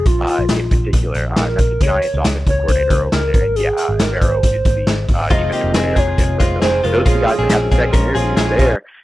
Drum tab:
HH |xxxxxxxx|xxxxxxxx|xxxxxxxo|xxxxxxxx|
SD |--o---o-|--o---o-|--o---o-|--o---o-|
BD |o--oo--o|o--ooo-o|---ooo-o|o--ooo--|

HH |xxxxxxxx|
SD |--o---o-|
BD |o--oo--o|